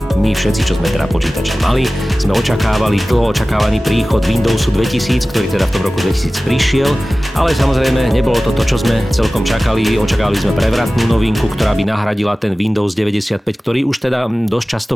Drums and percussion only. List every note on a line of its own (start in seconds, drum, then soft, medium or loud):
0.10 kick loud
0.10 shaker medium
0.24 low conga medium
0.24 shaker soft
0.36 clap loud
0.36 shaker medium
0.49 mid tom medium
0.49 high conga medium
0.49 shaker soft
0.60 kick loud
0.60 clap loud
0.60 shaker medium
0.75 shaker soft
0.86 clap loud
0.86 mid tom medium
0.86 high conga loud
0.86 shaker loud
1.00 shaker soft
1.11 kick loud
1.11 high conga medium
1.11 shaker medium
1.24 clap medium
1.24 low conga loud
1.24 shaker soft
1.37 shaker medium
1.50 clap loud
1.50 shaker soft
1.61 kick loud
1.61 clap loud
1.61 shaker medium
1.75 shaker soft
1.86 clap loud
1.86 shaker medium
1.98 high conga medium
1.98 shaker soft
2.11 kick loud
2.11 clap medium
2.11 shaker medium
2.24 low conga medium
2.24 shaker soft
2.36 clap loud
2.36 shaker loud
2.49 mid tom medium
2.49 shaker soft
2.61 kick loud
2.61 clap loud
2.61 shaker medium
2.74 clap medium
2.74 shaker soft
2.86 mid tom medium
2.86 high conga loud
2.86 shaker loud
2.99 clap loud
2.99 shaker soft
3.11 kick loud
3.11 high conga medium
3.11 low conga loud
3.11 shaker medium
3.25 shaker soft
3.35 kick medium
3.35 clap loud
3.35 low conga medium
3.35 shaker loud
3.50 shaker soft
3.61 kick loud
3.61 clap loud
3.61 shaker medium
3.75 shaker soft
3.86 clap loud
3.86 low conga medium
3.86 shaker loud
3.99 shaker soft
4.11 kick loud
4.11 shaker medium
4.23 clap medium
4.23 low conga medium
4.23 shaker soft
4.36 shaker loud
4.48 clap loud
4.48 mid tom medium
4.48 high conga medium
4.48 shaker soft
4.61 kick loud
4.61 clap loud
4.61 shaker medium
4.74 shaker soft
4.85 clap medium
4.85 mid tom medium
4.85 high conga loud
4.85 shaker loud
4.99 shaker soft
5.10 kick loud
5.10 clap medium
5.10 high conga medium
5.10 shaker medium
5.23 low conga loud
5.23 shaker soft
5.35 clap loud
5.35 shaker loud
5.49 shaker soft
5.60 kick loud
5.60 clap loud
5.60 shaker medium
5.74 clap medium
5.74 shaker soft
5.86 shaker loud
5.99 clap loud
5.99 high conga medium
5.99 shaker soft
6.11 kick loud
6.11 shaker medium
6.24 low conga medium
6.24 shaker soft
6.36 clap medium
6.36 shaker loud
6.50 mid tom medium
6.50 shaker soft
6.61 kick loud
6.61 clap loud
6.61 shaker medium
6.75 shaker soft
6.85 clap medium
6.85 mid tom medium
6.85 high conga loud
6.85 shaker loud
7.00 shaker soft
7.11 kick loud
7.11 high conga medium
7.11 low conga medium
7.11 shaker medium
7.24 clap medium
7.24 shaker soft
7.35 kick medium
7.35 low conga medium
7.35 shaker loud
7.49 clap medium
7.49 shaker soft
7.61 kick loud
7.61 clap loud
7.61 shaker medium
7.74 shaker soft
7.86 clap medium
7.86 low conga medium
7.86 shaker loud
7.99 shaker soft
8.11 kick loud
8.11 shaker medium
8.24 low conga medium
8.24 shaker soft
8.36 clap medium
8.36 shaker medium
8.49 mid tom medium
8.49 high conga medium
8.49 shaker soft
8.61 kick loud
8.61 clap loud
8.61 shaker medium
8.75 shaker soft
8.86 clap medium
8.86 mid tom medium
8.86 high conga loud
8.86 shaker medium
9.00 shaker soft
9.11 kick loud
9.11 high conga medium
9.11 shaker medium
9.24 clap medium
9.24 low conga loud
9.24 shaker soft
9.36 shaker medium
9.49 clap medium
9.49 shaker soft
9.61 kick loud
9.61 clap medium
9.61 shaker medium
9.74 shaker soft
9.86 clap medium
9.86 shaker medium
9.98 high conga medium
9.98 shaker soft
10.11 kick loud
10.11 clap medium
10.11 shaker medium
10.24 low conga medium
10.24 shaker soft
10.36 clap medium
10.36 shaker medium
10.49 mid tom medium
10.49 shaker soft
10.61 kick loud
10.61 clap loud
10.61 shaker medium
10.74 clap medium
10.74 shaker soft
10.86 mid tom loud
10.86 high conga medium
10.86 shaker medium
10.99 clap medium
10.99 shaker soft
11.11 kick loud
11.11 high conga medium
11.11 low conga medium
11.11 shaker medium
11.25 shaker soft
11.36 kick medium
11.36 clap medium
11.36 low conga medium
11.36 shaker medium
11.50 shaker soft
11.61 kick loud
11.61 clap loud
11.61 shaker medium
11.75 shaker soft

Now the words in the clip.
My všetci, čo sme teda počítače mali, sme očakávali dlho očakávaný príchod Windowsu 2000, ktorý teda v tom roku 2000 prišiel, ale samozrejme nebolo to to, čo sme celkom čakali. Očakávali sme prevratnú novinku, ktorá by nahradila ten Windows 95, ktorý už teda dosť často